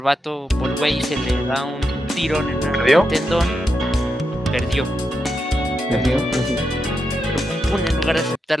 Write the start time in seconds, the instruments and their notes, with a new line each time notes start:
0.50 fingered electric bass B1, analog synth pad D3 A3 B3 F#4 C#5, tine electric piano B3 D4 F#4 A4 C#5, muted clean electric guitar stroke, kick, closed hi-hat
0.64 clean electric guitar D4 F#4 A4 C#5
0.77 clean electric guitar D4 F#4 A4 C#5, closed hi-hat
0.90 fingered electric bass B1, muted clean electric guitar stroke
1.03 muted clean electric guitar stroke, snare, closed hi-hat
1.16 fingered electric bass B1, clean electric guitar D4 F#4 A4 C#5
1.29 fingered electric bass B2, clean electric guitar D4 F#4 A4 C#5, kick, closed hi-hat
1.41 muted clean electric guitar stroke
1.56 closed hi-hat
1.69 muted clean electric guitar stroke
1.82 fingered electric bass C#2, clean electric guitar D4 F#4 A4 C#5, kick, closed hi-hat
1.95 muted clean electric guitar stroke
2.08 muted clean electric guitar stroke, snare, closed hi-hat
2.22 fingered electric bass B1, muted clean electric guitar stroke
2.34 fingered electric bass F#1, tine electric piano B3 D4 F#4 A4 C#5, clean electric guitar D4 F#4 A4 C#5, closed hi-hat
2.48 fingered electric bass E1, muted clean electric guitar stroke
2.61 fingered electric bass F#1, analog synth pad E3 A3 G#4, tine electric piano A3 E4 F#4 G#4 C#5, muted clean electric guitar stroke, closed hi-hat
2.74 clean electric guitar A3 E4 G#4 C#5
2.88 clean electric guitar A3 E4 G#4 C#5, closed hi-hat
3.00 fingered electric bass F#1, muted clean electric guitar stroke
3.14 muted clean electric guitar stroke, snare, closed hi-hat
3.27 fingered electric bass F#1, clean electric guitar A3 E4 G#4 C#5
3.40 fingered electric bass F#2, clean electric guitar A3 E4 G#4 C#5, kick, snare, closed hi-hat
3.53 muted clean electric guitar stroke
3.66 fingered electric bass B1, analog synth pad D#3 B3, tine electric piano B3 D#4 F#4 A4 B4, muted clean electric guitar stroke, kick, closed hi-hat
3.74 tine electric piano C#5
3.80 fingered electric bass B1, clean electric guitar B3 D#4 A4 C#5
3.93 fingered electric bass B2, muted clean electric guitar stroke, kick, snare, closed hi-hat
4.06 muted clean electric guitar stroke
4.19 tine electric piano F#4 B4, muted clean electric guitar stroke, high tom
4.32 fingered electric bass B1, muted clean electric guitar stroke
4.46 fingered electric bass G1, clean electric guitar B3 D#4 A4 C#5, tine electric piano A4 D#5, mid tom
4.59 fingered electric bass A1, tine electric piano F#4 C#5, muted clean electric guitar stroke, floor tom
4.72 fingered electric bass B1, clean electric guitar A3 D4 F#4 C#5, tine electric piano B3 D4 F#4 A4 C#5, kick, closed hi-hat
4.85 muted clean electric guitar stroke, closed hi-hat
4.98 muted clean electric guitar stroke, closed hi-hat
5.11 fingered electric bass C#2, clean electric guitar A3 D4 F#4 C#5, closed hi-hat
5.24 lead electric guitar F#5, muted clean electric guitar stroke, snare
5.37 clean electric guitar A3 D4 F#4 C#5, closed hi-hat
5.51 fingered electric bass D2, clean electric guitar A3 D4 F#4 C#5, tine electric piano B3 C#4 F#4 A4 C#5, kick, closed hi-hat
5.59 tine electric piano D4
5.65 muted clean electric guitar stroke, closed hi-hat
5.78 lead electric guitar E5, muted clean electric guitar stroke, closed hi-hat
5.91 fingered electric bass B1, muted clean electric guitar stroke, closed hi-hat
6.04 fingered electric bass B2, clean electric guitar A3 D4 F#4 C#5, lead electric guitar D5, kick, closed hi-hat
6.18 tine electric piano B3 D4 F#4 A4 D5, muted clean electric guitar stroke, closed hi-hat
6.30 fingered electric bass B1, muted clean electric guitar stroke, snare
6.44 muted clean electric guitar stroke, snare, closed hi-hat
6.57 fingered electric bass E1, clean electric guitar A3 D4 F#4 C#5, lead electric guitar B4, closed hi-hat
6.70 clean electric guitar A3 D4 F#4 D5, closed hi-hat
6.84 fingered electric bass F#1, clean electric guitar E3 A3 C#4 G#4, tine electric piano G#3 E4 F#4 G#4 C#5, lead electric guitar C#5, closed hi-hat
6.90 tine electric piano A3
6.97 muted clean electric guitar stroke, closed hi-hat
7.10 lead electric guitar B4, muted clean electric guitar stroke, closed hi-hat
7.24 fingered electric bass G#1, clean electric guitar E3 A3 C#4 G#4, closed hi-hat
7.37 muted clean electric guitar stroke, snare
7.50 clean electric guitar E3 A3 C#4 G#4, closed hi-hat
7.63 fingered electric bass G#1, clean electric guitar E3 A3 C#4 G#4, tine electric piano A3 E4 F#4 G#4 C#5, kick, snare, closed hi-hat
7.77 muted clean electric guitar stroke, closed hi-hat
7.89 fingered electric bass B1, tine electric piano B3 D#4 F#4 A4 C#5, muted clean electric guitar stroke, kick, closed hi-hat
8.03 fingered electric bass B1, muted clean electric guitar stroke, closed hi-hat
8.15 fingered electric bass B2, clean electric guitar F#3 C#4 D#4 A4, snare, closed hi-hat
8.29 tine electric piano B3 D#4 F#4 A4 C#5, muted clean electric guitar stroke, closed hi-hat